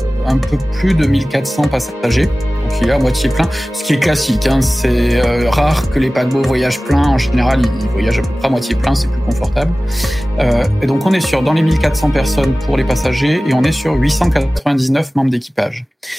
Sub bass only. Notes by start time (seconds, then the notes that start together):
Already playing: G#1
1.04 G#2
2.11 C2
2.23 G#1
4.34 G#1
4.63 A#1
5.84 F1
6.91 D#2
7.03 A#1
8.71 A#1
9.44 G#1
10.64 G#2
11.70 C2
11.83 G#1
13.93 G#1
14.23 A#1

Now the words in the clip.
un peu plus de 1400 passagers. Donc il est à moitié plein, ce qui est classique. Hein. C'est euh, rare que les paquebots voyagent plein. En général, ils voyagent à peu près à moitié plein, c'est plus confortable. Euh, et donc on est sur dans les 1400 personnes pour les passagers et on est sur 899 membres d'équipage.